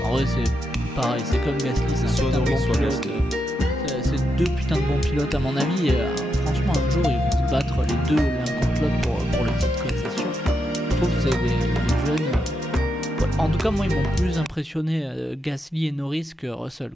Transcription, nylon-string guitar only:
Already playing: A#4
1.33 G4
2.18 C5
2.46 A#4
3.04 G4
3.32 A#4
3.61 C5
4.47 F4
4.75 G#4
5.89 G#4
6.75 C5
7.04 F5
8.18 D#5
8.47 D#5
9.33 D5
9.62 C5
9.90 A#4
10.19 C5
10.48 D5
10.92 C5
11.27 C5
11.33 A#4
12.19 C5
12.76 A#4
13.62 G4
13.90 A#4

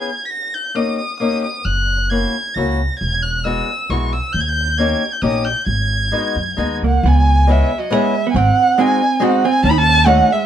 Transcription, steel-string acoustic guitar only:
0.75 A#3 C#4 D#4 G4
1.20 A#3 C#4 D#4 G4
2.11 A#3 C#4 E4 F#4
2.56 A#3 C#4 E4 F#4
3.45 G#3 B3 E4 F#4
3.90 G#3 B3 E4 F#4
4.78 A#3 C#4 D#4 G4
5.22 A#3 C#4 D#4 G4
6.12 G#3 B3 D#4 F#4
6.57 G#3 B3 D#4 F#4
7.47 G#3 B3 C#4 E4
7.90 G#3 B3 C#4 E4
8.78 G#3 C4 D#4 F#4
9.20 G#3 C4 D#4 F#4
10.05 A3 C#4 D#4 F#4

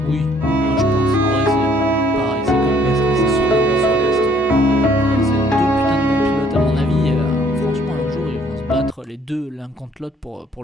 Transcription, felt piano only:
Already playing: D#2 D#3 D#4 B4
0.07 D#3
0.43 C#2
0.77 G#2 E5
1.13 E4
1.46 G#4 G#5
1.80 E5
2.14 G#4
2.48 C#2 F#5
2.82 C#3
3.18 E4
3.50 A4 E5
3.83 E5
4.17 A4
4.50 C#2
4.84 G#2 E5
5.17 E4
5.52 G#4 G#5
5.84 E5
6.20 G#4
6.55 D#2 D#5
6.90 D#3
7.27 B3
7.62 G#4
7.99 B4
8.34 G#4
8.69 C#2 E5

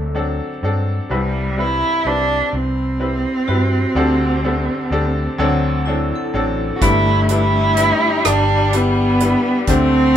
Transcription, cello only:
Already playing: A3
1.14 G3
1.60 E4
2.07 D4
2.55 C4
6.76 F#4
6.83 E4
7.30 E4
8.27 D4
8.75 B3
9.69 C4

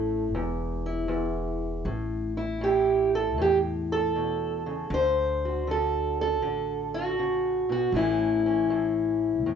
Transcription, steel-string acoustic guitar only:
Already playing: A2 A3 A4
0.35 E2
0.86 E4
1.08 E2
1.86 A2
2.37 E4
2.61 A2 G4
3.15 A4
3.38 A2 G4
3.92 A4
4.16 B2
4.66 C#3
4.90 D3 C5
5.45 F#4
5.67 D3 A4
6.21 A4
6.42 D3
6.94 F#4
7.19 C#3
7.69 B2 F#4
7.94 A2 E3 A3 C#4 E4
8.46 C#4
8.70 A2
9.46 A2

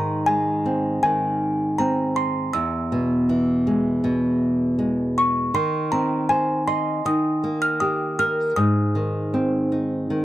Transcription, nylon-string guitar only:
Already playing: G#2 D#3
0.28 G#3
0.66 C4
1.03 D#3
1.79 C4
2.54 E2
2.92 B2
3.29 E3
3.67 G#3
4.04 B2
4.79 G#3
5.54 D#3
5.92 C4
6.30 C5
6.67 D#5
7.05 D#3
7.44 A#3
7.81 G4
8.19 A#4
8.57 G#2
8.95 D#3
9.34 C4
9.72 D#4
10.10 D#3

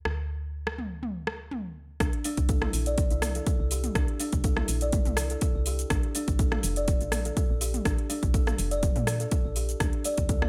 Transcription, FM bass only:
0.06 D2
2.00 C2
2.38 C2
2.74 A#1
3.11 C2
3.60 C2
3.95 C2
4.33 C2
4.69 A#1
5.07 C2
5.55 C2
5.91 A#1
6.28 A#1
6.64 F1
7.01 A#1
7.50 A#1
7.85 A#1
8.23 A#1
8.59 F1
8.96 A#2
9.45 A#1
9.80 D2
10.18 D2

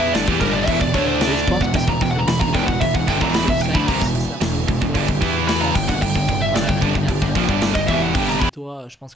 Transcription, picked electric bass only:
Already playing: E2
0.14 G1
0.28 E2
0.41 G1
0.68 E1
0.81 E1
0.94 D2
1.47 E1
1.60 E1
1.74 E1
1.87 E1
2.01 E1
2.27 E1
2.41 E1
2.54 E1
2.68 E1
2.81 E1
2.95 E1
3.08 G1
3.21 E1
3.48 E1
3.75 D2
3.88 C2
4.01 E1
4.41 E1
4.68 E1
4.82 E1
4.95 G1
5.08 G1
5.22 E2
5.75 G1
5.89 G1
6.02 G1
6.15 G1
6.29 G1
6.55 G1
6.69 G1
6.82 G1
6.95 G1
7.09 G1
7.22 G1
7.35 A#1
7.49 G1
7.75 G1
7.89 E1
8.15 G1
8.42 E2

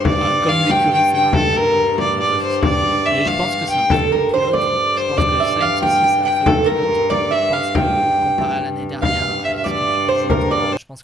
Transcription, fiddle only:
0.06 D5
0.49 F5
0.71 G5
0.93 G5
1.14 G5
1.35 A4
1.56 A#4
2.00 D5
2.20 D5
2.42 C5
2.63 D5
3.06 E5
3.27 F5
3.70 G5
3.91 A4
4.12 A#4
4.33 C5
4.55 D5
4.97 C5
5.18 D5
5.61 F5
5.82 G5
6.25 G5
6.46 A4
6.68 A#4
7.10 D5
7.32 E5
7.53 F5
7.75 G5
9.02 F5
9.45 E5
9.58 E5
9.66 D5
10.08 C5
10.30 A#4
10.51 D5
10.73 C5

